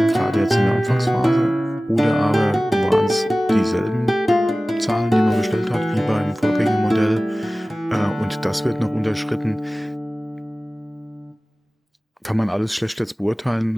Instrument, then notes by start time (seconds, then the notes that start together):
nylon-string guitar
Already playing: E4
0.15 C#3 F#4
0.34 E4
0.51 A#2 G4
0.88 B2
1.07 F#4
1.24 C#3 E4
1.98 D3 D4
2.34 G4
2.54 F#4
2.72 G3 G4
2.92 A4
3.10 G4
3.30 F#4
3.49 A3 E4
4.08 G4
4.28 G#3 F4
4.49 D4
4.69 E4
4.89 F4
5.12 A3 F#4
5.32 G3
5.52 F#3
5.74 E3
5.97 D3
6.43 F#3 D4
6.66 G3 F#4
6.90 A3 E4
7.16 G3
7.43 F#3
7.70 E3
7.94 D3 A3 D4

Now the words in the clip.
gerade jetzt in der Anfangsphase, oder aber waren es dieselben Zahlen, die man bestellt hat, wie beim Vorgängermodell, äh, und das wird noch unterschritten. Kann man alles schlecht jetzt beurteilen